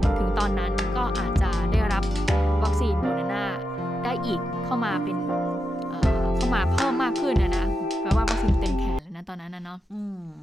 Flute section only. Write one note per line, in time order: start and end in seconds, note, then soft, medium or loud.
0.00 2.26 G4 medium
0.00 2.00 C5 medium
0.00 3.00 G5 medium
0.00 2.26 D6 medium
2.28 3.02 G#4 medium
2.28 5.99 F5 medium
2.28 3.02 B5 medium
3.03 6.00 A#4 medium
3.03 5.76 D5 medium
3.03 6.00 C6 medium
6.03 8.99 G4 medium
6.03 8.99 E5 medium
6.03 8.99 G5 medium
6.03 8.99 A5 medium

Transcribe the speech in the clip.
ถึงตอนนั้นก็อาจจะได้รับวัคซีนโมเดอร์นาได้อีกเข้ามาเป็นเอ่อเข้ามาเพิ่มมากขึ้นนะนะแปลว่าวัคซีนเต็มแขนแล้วนะตอนนั้นนะเนาะอืม